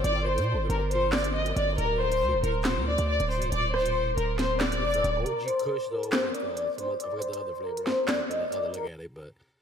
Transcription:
0.04 0.39 G1 loud
0.04 0.21 D5 loud
0.04 closed hi-hat medium
0.26 0.67 C5 medium
0.38 0.55 A#2 loud
0.38 closed hi-hat medium
0.54 0.69 G1 loud
0.69 1.53 G1 loud
0.69 0.86 A#4 medium
0.69 closed hi-hat medium
0.91 1.08 C5 loud
0.91 closed hi-hat medium
1.12 1.29 D5 medium
1.12 snare loud
1.12 clap medium
1.24 closed hi-hat medium
1.35 1.51 D#5 medium
1.46 closed hi-hat medium
1.56 1.77 G1 loud
1.56 1.73 D5 medium
1.56 closed hi-hat medium
1.78 2.23 D1 loud
1.78 1.95 A#4 loud
1.78 closed hi-hat medium
2.01 2.41 C5 loud
2.12 closed hi-hat medium
2.22 2.35 D2 loud
2.33 2.43 D1 loud
2.43 2.78 D1 loud
2.43 2.60 A#4 medium
2.43 closed hi-hat medium
2.64 2.82 C5 medium
2.64 snare loud
2.64 clap loud
2.64 closed hi-hat medium
2.77 2.97 D2 loud
2.87 3.03 D5 medium
2.98 3.19 D2 loud
2.98 closed hi-hat medium
3.09 3.25 D5 loud
3.20 3.43 D1 loud
3.20 closed hi-hat medium
3.31 3.47 C5 medium
3.42 3.52 C1 loud
3.42 closed hi-hat medium
3.52 3.97 D1 loud
3.52 3.69 D5 loud
3.52 closed hi-hat medium
3.74 4.15 C5 loud
3.74 cross-stick medium
3.86 closed hi-hat medium
3.96 4.16 D#1 loud
4.17 4.84 D1 loud
4.17 4.34 A#4 medium
4.17 closed hi-hat medium
4.38 4.55 C5 medium
4.38 snare medium
4.38 closed hi-hat medium
4.60 5.22 D5 medium
4.60 snare loud
4.60 clap medium
4.72 closed hi-hat medium
4.83 4.96 F1 loud
4.94 5.04 D1 loud
4.94 closed hi-hat medium
5.04 5.25 D1 loud
5.04 closed hi-hat medium
5.26 5.43 A#4 loud
5.26 closed hi-hat medium
5.47 5.88 C5 medium
5.47 closed hi-hat medium
5.59 closed hi-hat medium
5.91 6.08 A#4 medium
6.03 closed hi-hat medium
6.12 6.30 C5 medium
6.12 snare loud
6.12 clap loud
6.34 6.51 D5 medium
6.34 closed hi-hat medium
6.56 6.73 D5 medium
6.56 closed hi-hat medium
6.78 6.95 C5 medium
6.78 closed hi-hat medium
7.00 7.17 D5 loud
7.00 closed hi-hat medium
7.22 7.63 C5 medium
7.22 closed hi-hat medium
7.33 closed hi-hat medium
7.65 7.82 A#4 medium
7.77 closed hi-hat medium
7.87 8.03 C5 medium
7.87 snare medium
8.08 8.25 D5 medium
8.08 snare loud
8.08 clap medium
8.08 closed hi-hat medium
8.31 8.47 D#5 medium
8.31 closed hi-hat medium
8.52 8.69 D5 medium
8.52 closed hi-hat medium
8.74 8.87 A#4 loud
8.74 closed hi-hat medium

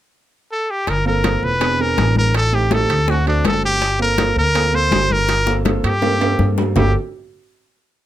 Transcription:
0.52 0.72 A4 medium
0.70 0.90 G4 medium
0.87 1.39 G1 medium
0.87 1.06 A#4 medium
0.87 high bongo medium
0.87 high conga soft
0.87 high timbale medium
1.05 1.18 A#3 medium
1.05 1.19 C4 medium
1.05 1.19 F4 medium
1.05 1.19 A4 medium
1.05 1.45 A#4 medium
1.05 high conga soft
1.24 1.50 A#3 medium
1.24 1.50 C4 medium
1.24 1.50 F4 medium
1.24 1.50 A4 medium
1.24 high bongo soft
1.24 high conga medium
1.24 high timbale medium
1.43 1.94 E1 medium
1.43 1.83 B4 medium
1.43 high conga soft
1.60 1.73 B3 medium
1.60 1.74 C4 medium
1.60 1.74 D4 medium
1.60 1.74 G#4 medium
1.60 high bongo medium
1.60 high conga soft
1.60 high timbale medium
1.79 2.30 B3 medium
1.79 2.31 C4 medium
1.79 2.31 D4 medium
1.79 2.31 G#4 medium
1.79 2.17 A#4 medium
1.79 high conga soft
1.97 2.83 A1 medium
1.97 high bongo medium
1.97 low bongo medium
1.97 high conga medium
1.97 high timbale medium
2.16 2.34 A#4 medium
2.16 high conga medium
2.34 2.56 A4 medium
2.34 high bongo medium
2.34 high timbale medium
2.52 2.65 A3 medium
2.52 2.65 C4 medium
2.52 2.66 D#4 medium
2.52 2.66 G4 medium
2.52 2.75 G4 medium
2.52 high bongo soft
2.52 high conga soft
2.71 2.96 A3 medium
2.71 2.97 C4 medium
2.71 2.97 D#4 medium
2.71 2.97 G4 medium
2.71 3.11 A4 loud
2.71 high bongo medium
2.71 high conga medium
2.71 high timbale medium
2.89 3.40 D2 medium
2.89 high bongo soft
2.89 high conga soft
2.89 high timbale medium
3.07 3.20 A3 medium
3.07 3.21 C4 medium
3.07 3.21 D4 medium
3.07 3.21 F#4 medium
3.07 3.27 F#4 medium
3.07 high bongo medium
3.07 high conga soft
3.26 3.77 A3 medium
3.26 3.78 C4 medium
3.26 3.78 D4 medium
3.26 3.44 D4 medium
3.26 3.78 F#4 medium
3.26 high conga soft
3.26 high timbale medium
3.44 4.30 G1 medium
3.44 3.63 A4 medium
3.44 high bongo medium
3.44 low bongo medium
3.44 high conga medium
3.44 high timbale medium
3.63 3.98 G4 loud
3.63 high bongo soft
3.81 high bongo medium
3.81 high conga soft
3.81 high timbale medium
3.99 4.12 A#3 medium
3.99 4.12 C4 medium
3.99 4.13 F4 medium
3.99 4.13 A4 medium
3.99 4.35 A#4 medium
3.99 high conga soft
4.18 4.44 A#3 medium
4.18 4.44 C4 medium
4.18 4.44 F4 medium
4.18 4.44 A4 medium
4.18 high bongo medium
4.18 high conga medium
4.18 high timbale medium
4.36 4.87 D2 medium
4.36 4.76 A#4 loud
4.36 high conga soft
4.55 4.68 A#3 medium
4.55 4.68 C4 medium
4.55 4.68 F4 medium
4.55 4.68 A4 medium
4.55 high bongo medium
4.55 high conga soft
4.55 high timbale medium
4.73 5.24 A#3 medium
4.73 5.25 C4 medium
4.73 5.25 F4 medium
4.73 5.25 A4 medium
4.73 5.14 C5 loud
4.73 high conga soft
4.92 5.78 G1 medium
4.92 high bongo medium
4.92 low bongo medium
4.92 high conga medium
4.92 high timbale medium
4.92 low timbale medium
5.10 5.58 A#4 loud
5.10 high conga medium
5.28 high bongo medium
5.28 high conga soft
5.28 high timbale medium
5.46 5.59 A#3 medium
5.46 5.60 C4 medium
5.46 5.60 F4 medium
5.46 5.60 A4 medium
5.46 high bongo medium
5.46 high conga soft
5.65 5.91 A#3 medium
5.65 5.91 C4 medium
5.65 5.91 F4 medium
5.65 5.91 A4 medium
5.65 low bongo medium
5.65 high conga medium
5.65 high timbale medium
5.84 6.35 G2 medium
5.84 6.54 G4 medium
5.84 high conga soft
5.84 high timbale medium
6.02 6.15 A#3 medium
6.02 6.15 C4 medium
6.02 6.15 F4 medium
6.02 6.15 A4 medium
6.02 low bongo medium
6.02 high conga soft
6.02 high timbale medium
6.20 6.72 A#3 medium
6.20 6.72 C4 medium
6.20 6.73 F4 medium
6.20 6.73 A4 medium
6.20 high conga soft
6.20 high timbale medium
6.39 6.72 G2 medium
6.39 low bongo medium
6.39 high conga medium
6.58 low bongo medium
6.58 low timbale medium
6.76 6.93 G1 loud
6.76 6.93 A#3 medium
6.76 6.93 C4 medium
6.76 6.93 F4 medium
6.76 6.94 G4 medium
6.76 6.93 A4 medium
6.76 low bongo medium
6.76 low conga loud
6.76 low timbale medium

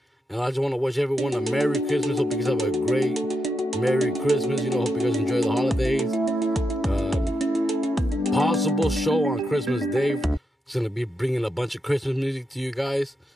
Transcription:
1.18 7.93 A3 medium
1.18 3.42 D4 medium
1.18 1.28 D4 medium
1.18 5.67 F#4 medium
1.18 closed hi-hat medium
1.32 1.46 F#4 medium
1.32 closed hi-hat soft
1.46 1.53 A4 medium
1.46 closed hi-hat medium
1.61 1.71 F#4 medium
1.61 closed hi-hat soft
1.75 1.81 D4 loud
1.75 closed hi-hat medium
1.89 1.95 F#4 medium
1.89 closed hi-hat soft
2.03 2.16 A4 medium
2.03 closed hi-hat medium
2.17 2.27 F#4 medium
2.17 closed hi-hat soft
2.31 2.45 D4 medium
2.31 closed hi-hat medium
2.45 2.59 F#4 medium
2.45 closed hi-hat soft
2.60 2.70 A4 medium
2.60 closed hi-hat medium
2.74 2.84 F#4 medium
2.74 closed hi-hat soft
2.88 2.94 D4 loud
2.88 closed hi-hat medium
3.02 3.16 F#4 medium
3.02 closed hi-hat soft
3.16 3.27 A4 medium
3.16 closed hi-hat medium
3.30 3.41 F#4 medium
3.30 closed hi-hat soft
3.45 7.93 C#4 medium
3.45 3.55 D4 loud
3.45 closed hi-hat medium
3.59 3.72 F#4 medium
3.59 closed hi-hat soft
3.73 3.79 A4 medium
3.73 closed hi-hat medium
3.87 3.97 F#4 medium
3.87 closed hi-hat soft
4.01 4.07 D4 medium
4.01 closed hi-hat medium
4.15 4.22 F#4 medium
4.15 closed hi-hat soft
4.29 4.43 A4 medium
4.29 closed hi-hat medium
4.43 4.54 F#4 medium
4.43 closed hi-hat soft
4.58 4.71 D4 medium
4.58 closed hi-hat medium
4.72 4.85 F#4 medium
4.72 closed hi-hat soft
4.86 4.96 A4 medium
4.86 closed hi-hat medium
5.00 5.10 F#4 medium
5.00 closed hi-hat soft
5.14 5.21 D4 loud
5.14 closed hi-hat medium
5.28 5.42 F#4 medium
5.28 closed hi-hat soft
5.43 5.53 A4 medium
5.43 closed hi-hat medium
5.57 5.67 F#4 medium
5.57 closed hi-hat soft
5.71 5.81 C#4 loud
5.71 7.95 E4 medium
5.71 kick loud
5.71 closed hi-hat medium
5.85 5.99 E4 medium
5.85 closed hi-hat soft
5.99 6.05 A4 medium
5.99 closed hi-hat medium
6.13 6.24 E4 loud
6.13 closed hi-hat soft
6.27 6.34 C#4 loud
6.27 closed hi-hat medium
6.42 6.48 E4 medium
6.42 closed hi-hat soft
6.56 6.69 A4 medium
6.56 kick medium
6.56 closed hi-hat medium
6.70 6.80 E4 medium
6.70 closed hi-hat soft
6.84 6.98 C#4 medium
6.84 kick loud
6.84 closed hi-hat medium
6.98 7.12 E4 medium
6.98 closed hi-hat soft
7.12 7.23 A4 medium
7.12 kick loud
7.12 closed hi-hat medium
7.27 7.37 E4 medium
7.27 closed hi-hat soft
7.41 7.47 C#4 loud
7.41 closed hi-hat medium
7.55 7.68 E4 medium
7.55 closed hi-hat soft
7.69 7.79 A4 medium
7.69 closed hi-hat medium
7.83 7.93 E4 medium
7.83 closed hi-hat soft
7.97 9.09 G3 medium
7.97 8.08 B3 loud
7.97 9.09 B3 medium
7.97 9.09 D4 medium
7.97 kick loud
7.97 closed hi-hat medium
8.12 8.25 D4 medium
8.12 closed hi-hat soft
8.26 8.32 G4 medium
8.26 closed hi-hat medium
8.40 8.50 D4 loud
8.40 closed hi-hat soft
8.54 8.60 B3 loud
8.54 closed hi-hat medium
8.68 8.74 D4 medium
8.68 closed hi-hat soft
8.82 8.96 G4 medium
8.82 kick medium
8.82 closed hi-hat medium
8.96 9.07 D4 medium
8.96 closed hi-hat soft
9.11 9.24 B3 medium
9.25 9.38 D4 medium
9.39 9.49 G4 medium
9.53 9.63 D4 medium
9.67 9.73 B3 loud
9.81 9.95 D4 medium
9.96 10.06 G4 medium
10.10 10.20 D4 medium
10.23 10.34 D2 loud
10.23 10.37 F#3 medium
10.23 10.37 A3 medium
10.23 10.37 D4 medium
10.23 10.34 D4 loud
10.23 kick loud
10.23 closed hi-hat medium

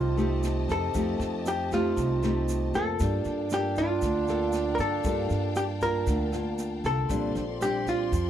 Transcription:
0.00 0.65 C2 medium
0.00 0.92 C3 medium
0.00 0.13 A3 soft
0.00 2.99 C4 medium
0.00 0.14 D#4 medium
0.00 0.73 F4 medium
0.00 0.14 G4 medium
0.00 2.96 G4 medium
0.00 2.96 D#5 medium
0.00 2.96 A5 medium
0.17 0.90 A3 medium
0.17 0.90 D#4 medium
0.17 0.91 G4 medium
0.17 snare soft
0.17 shaker soft
0.43 cross-stick medium
0.43 snare soft
0.43 shaker medium
0.69 0.93 F2 medium
0.69 1.48 A4 medium
0.69 kick soft
0.69 snare soft
0.69 shaker soft
0.94 1.18 F2 medium
0.94 1.95 F3 medium
0.94 1.67 A3 medium
0.94 1.67 D#4 medium
0.94 1.68 G4 medium
0.94 kick medium
0.94 snare soft
0.94 shaker medium
1.19 1.93 F2 medium
1.19 snare soft
1.19 shaker soft
1.46 1.71 G4 medium
1.46 cross-stick medium
1.46 snare soft
1.46 shaker medium
1.72 2.19 A3 medium
1.72 2.19 D#4 medium
1.72 2.78 F4 medium
1.72 2.19 G4 medium
1.72 kick soft
1.72 snare soft
1.72 shaker soft
1.97 2.70 C2 medium
1.97 2.97 C3 medium
1.97 kick medium
1.97 snare soft
1.97 shaker medium
2.23 2.70 A3 medium
2.23 2.70 D#4 medium
2.23 2.70 G4 medium
2.23 cross-stick medium
2.23 snare soft
2.23 shaker soft
2.48 snare soft
2.48 shaker medium
2.74 2.98 F2 medium
2.74 3.47 A#3 medium
2.74 3.47 F4 medium
2.74 3.48 A4 medium
2.74 kick soft
2.74 snare soft
2.74 shaker soft
2.99 3.24 G2 loud
2.99 4.00 G3 soft
2.99 6.80 D4 loud
2.99 7.06 F5 medium
2.99 7.06 G5 medium
2.99 7.06 A5 medium
2.99 kick medium
2.99 cross-stick medium
2.99 snare soft
2.99 shaker medium
3.25 3.98 G2 medium
3.25 snare soft
3.25 shaker soft
3.50 4.24 A#3 soft
3.50 4.24 F4 soft
3.50 3.79 G4 medium
3.50 4.25 A4 medium
3.50 cross-stick medium
3.50 snare soft
3.50 shaker medium
3.76 4.76 F4 medium
3.76 kick soft
3.76 snare soft
3.76 shaker soft
4.02 4.75 D2 medium
4.02 5.02 D3 medium
4.02 kick medium
4.02 snare soft
4.02 shaker medium
4.27 5.01 A#3 medium
4.27 5.01 F4 medium
4.27 5.01 A4 medium
4.27 snare soft
4.27 shaker soft
4.52 cross-stick medium
4.52 snare soft
4.52 shaker medium
4.75 5.03 G2 medium
4.75 4.80 A#4 medium
4.75 shaker soft
4.79 5.53 A4 medium
4.79 kick soft
4.79 snare soft
5.04 5.28 G2 loud
5.04 6.05 G3 medium
5.04 5.77 A#3 medium
5.04 5.78 F4 medium
5.04 5.78 A4 medium
5.04 kick medium
5.04 snare soft
5.04 shaker medium
5.30 6.03 G2 medium
5.30 snare soft
5.30 shaker soft
5.55 5.64 G4 medium
5.55 cross-stick medium
5.55 snare soft
5.55 shaker medium
5.81 6.29 A#3 medium
5.81 6.29 F4 medium
5.81 6.81 A#4 loud
5.81 kick soft
5.81 snare soft
5.81 shaker soft
6.07 6.80 D2 medium
6.07 7.07 D3 medium
6.07 kick medium
6.07 snare soft
6.07 shaker medium
6.32 7.06 A#3 medium
6.32 7.06 F4 medium
6.32 cross-stick medium
6.32 snare soft
6.32 shaker soft
6.58 snare soft
6.58 shaker medium
6.84 7.08 C2 medium
6.84 7.62 A4 medium
6.84 kick soft
6.84 snare soft
6.84 shaker soft
7.09 7.33 A#1 loud
7.09 8.10 A#2 medium
7.09 7.43 G3 soft
7.09 8.29 C4 medium
7.09 7.43 C4 medium
7.09 7.43 D4 medium
7.09 8.29 G4 medium
7.09 8.29 D5 medium
7.09 8.29 C6 medium
7.09 kick medium
7.09 cross-stick medium
7.09 snare soft
7.09 shaker medium
7.35 8.08 A#1 medium
7.35 snare soft
7.35 shaker soft
7.61 8.12 G3 medium
7.61 8.13 C4 soft
7.61 8.13 D4 medium
7.61 7.88 G4 medium
7.61 cross-stick medium
7.61 snare soft
7.61 shaker medium
7.86 8.29 F4 medium
7.86 kick soft
7.86 snare soft
7.86 shaker soft
8.12 8.29 F2 medium
8.12 8.29 F3 medium
8.12 kick medium
8.12 snare soft
8.12 shaker medium

